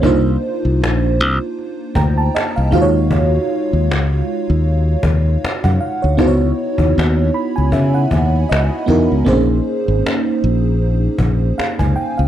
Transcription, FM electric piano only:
0.02 A#3 D4 D#4 F4 C5
1.96 G5 A#5
2.18 A5
2.35 D#5
2.56 F5
2.71 G#3 D#4 F4 F#4 F5
2.75 C5
2.82 C#5
5.64 F#5
5.81 F5
6.02 C#5
6.17 B3 D#4 E4 F#4 C5
6.27 C#5
7.34 B5
7.56 G#5
7.73 E5
7.94 F#5
8.49 D#5
8.86 B3 D#4 E4 F#4 A#4
9.25 A#3 C4 D#4 G#4 C5
9.32 C#4
11.58 F5
11.79 G#5
11.96 G5
12.18 F5

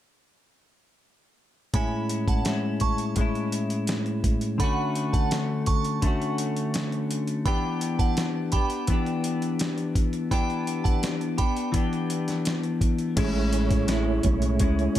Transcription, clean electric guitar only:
1.74 A2 G#3 C#4 E4
2.44 A2 G#3 C#4
2.48 E4
3.15 A2 G#3
3.20 C#4 E4
4.58 D3 A3
4.62 C#4 F#4
6.02 D3 A3
6.06 C#4 F#4
7.46 E3 B3 D4 G4
8.53 B3 D4 G4
8.88 E3 B3 D4
8.93 G4
10.31 E3 B3 D4 G4
11.38 B3 D4 G4
11.72 E3 B3 D4
11.77 G4
13.16 A2 G#3 C#4 E4
13.87 A2 G#3 C#4 E4
14.61 G#3 C#4 E4

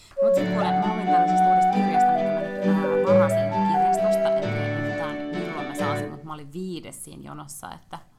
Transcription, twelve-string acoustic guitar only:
0.36 D2 A2 F#3 A3 D4 F#4
0.82 F#3 A3 D4 F#4
1.06 F#3 A3 D4 F#4
1.27 F#3 A3 D4 F#4
1.72 G3 B3 D4 G4
2.18 G3 B3 D4 G4
2.62 G3 B3 D4 G4
3.07 A2 E3 G3 C#4 G4
3.52 E3 G3 C#4 G4
3.97 E3 G3 C#4 G4
4.42 D2 A2 D3 A3 D4 F#4
4.88 D3 A3 D4 F#4
5.33 D3 A3 D4 F#4
5.57 D3 A3 D4 F#4
5.78 D2 A2 D3 A3 D4 F#4

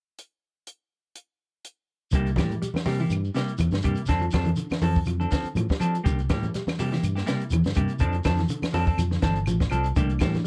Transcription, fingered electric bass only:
2.13 C2
2.37 A2
2.86 C3
3.10 G2
3.59 E2
3.72 G2
3.85 G2
4.09 F2
4.33 F2
4.82 F2
5.07 F2
5.44 muted fingered electric bass stroke
5.55 A2
5.80 F3
6.05 C2
6.29 A2
6.79 C3
7.03 G2
7.51 E2
7.65 G2
7.76 G2
8.01 F2
8.25 F2
8.74 F2
8.98 F2
9.23 G1
9.47 A1
9.72 C2
9.96 C2
10.20 A2

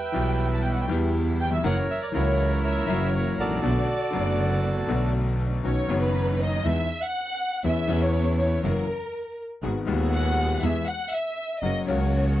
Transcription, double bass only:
0.14 B1
0.89 E2
1.63 F#1
2.13 C#2
2.88 F#1
3.38 A1
3.63 B1
4.13 F#1
4.89 B1
5.64 B1
5.89 F#1
6.64 E2
7.64 E2
7.89 E2
8.63 F#1
9.63 G#1
9.87 D#2
10.62 E2
11.63 F#1
11.88 C#2

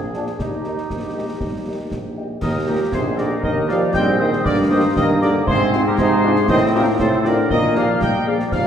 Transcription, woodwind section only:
Already playing: G#4
0.39 G4
2.42 A#4
2.68 G4
2.93 G#4
3.18 A#4
3.43 A#4
3.69 D5
3.94 D#5
4.20 C5
4.45 A#4
4.71 C5
4.97 A#4
5.22 A#4
5.48 G#4
5.86 G4
5.98 G#4
6.49 C5
6.75 G4
7.00 A4
7.26 A#4
7.51 A#4
7.77 D5
8.03 D#5
8.28 D5
8.53 D5

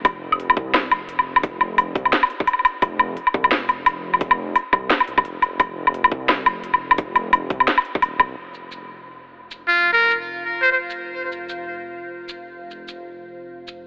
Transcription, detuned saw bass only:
Already playing: F1
0.57 C2
0.91 F1
1.95 C2
2.82 F1
3.34 C2
3.52 F1
4.73 C2
5.08 C2
5.25 F1
6.12 C2
6.46 F1
7.50 C2
8.02 D#1
8.20 C2
8.37 F1

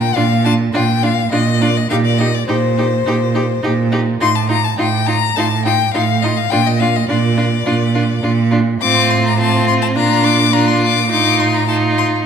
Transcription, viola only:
0.17 D4
0.45 D4
0.74 D4
1.03 D4
1.32 D4
1.61 D4
1.90 D#4
2.20 D#4
2.48 D#4
2.78 D#4
3.06 D#4
3.35 D#4
3.63 D#4
3.92 D#4
4.21 D#4
4.49 D#4
4.78 D#4
5.07 D#4
5.37 D#4
5.65 D#4
5.94 D#4
6.23 D#4
6.52 D4
6.81 D4
7.09 D4
7.37 D4
7.66 D4
7.95 D4
8.23 D4
8.52 D4
8.81 C4
9.39 C4
9.96 D4
10.53 D4
11.10 D#4
11.68 D#4

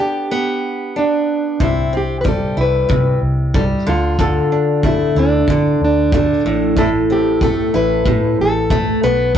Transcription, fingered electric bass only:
1.61 C2
2.57 C2
2.90 C3
3.21 C2
3.87 D2
5.15 D2
5.48 D3
5.80 D2
6.45 A1
7.74 A1
8.05 A2
8.39 A1
9.03 B1

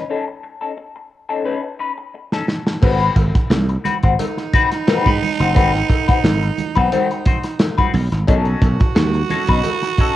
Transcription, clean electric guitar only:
0.09 C#4 D#4 A4
0.29 muted clean electric guitar stroke
0.43 muted clean electric guitar stroke
0.61 C#4 D#4 A4
0.77 muted clean electric guitar stroke
0.96 muted clean electric guitar stroke
1.29 C#4 D#4 A4
1.44 C#4 D#4 B4
1.63 muted clean electric guitar stroke
1.79 C#4 D#4 B4
1.98 muted clean electric guitar stroke
2.14 muted clean electric guitar stroke
2.33 C#4 D#4 A4
2.49 muted clean electric guitar stroke
2.67 muted clean electric guitar stroke
2.83 C4 F#4 B4
3.35 muted clean electric guitar stroke
3.51 muted clean electric guitar stroke
3.70 muted clean electric guitar stroke
3.84 C4 F#4 B4
4.03 C4 F#4 C5
4.38 muted clean electric guitar stroke
4.53 C4 F#4 B4
4.72 muted clean electric guitar stroke
4.88 C4 F#4 B4
5.22 muted clean electric guitar stroke
5.40 C4 F#4 C5
5.55 C4 F#4 B4
5.73 muted clean electric guitar stroke
5.89 muted clean electric guitar stroke
6.08 C4 F#4 B4
6.24 muted clean electric guitar stroke
6.43 muted clean electric guitar stroke
6.75 C4 F#4 B4
6.93 C4 F#4 C5
7.11 muted clean electric guitar stroke
7.27 C4 F#4 C5
7.44 muted clean electric guitar stroke
7.60 muted clean electric guitar stroke
7.78 C4 F#4 B4
7.95 muted clean electric guitar stroke
8.12 muted clean electric guitar stroke
8.27 C#4 D#4 A4
8.80 muted clean electric guitar stroke
8.97 muted clean electric guitar stroke
9.15 muted clean electric guitar stroke
9.30 C#4 D#4 A4
9.49 C#4 D#4 B4
9.83 muted clean electric guitar stroke
10.00 C#4 D#4 A4

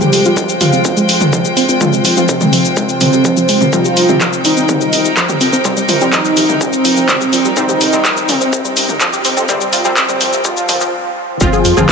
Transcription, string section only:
Already playing: G#3 F4 C5 G5
3.73 D#4 A#4
11.41 G#3 F4 C5 G5

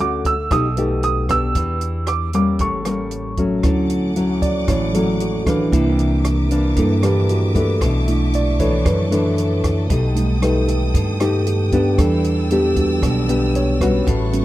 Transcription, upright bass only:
Already playing: D2
0.51 B1
1.55 E2
2.59 A1
3.63 D2
4.68 A1
5.72 C2
6.76 G2
7.81 B1
8.85 F#2
9.90 B1
10.94 G2
11.98 E2
13.02 B1
14.07 A1

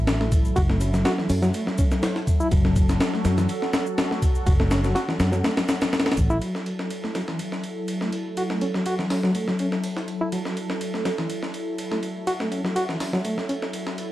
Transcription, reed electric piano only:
0.21 A3
0.56 F#4
0.69 A3
0.80 C#4
0.94 F#3
1.05 F#4
1.18 E3
1.30 C#4
1.42 F#3
1.54 A3
1.67 F#3
1.78 C#4
2.40 E4
2.52 F#3
3.14 A3
3.25 F#3
3.38 E3
4.11 A3
4.46 F#4
4.60 A3
4.71 C#4
4.84 F#3
4.95 F#4
5.08 E3
5.20 C#4
5.32 F#3
5.44 A3
5.57 F#3
5.68 C#4
6.30 E4
6.41 F#3
7.04 A3
7.15 F#3
7.28 E3
8.02 A3
8.37 F#4
8.50 A3
8.62 C#4
8.75 F#3
8.86 F#4
8.99 E3
9.10 C#4
9.23 F#3
9.35 A3
9.48 F#3
9.60 C#4
10.21 E4
10.33 F#3
10.94 A3
11.05 F#3
11.19 E3
11.92 A3
12.27 F#4
12.40 A3
12.51 C#4
12.64 F#3
12.76 F#4
12.89 E3
13.00 C#4
13.13 F#3
13.25 A3
13.38 F#3
13.49 C#4

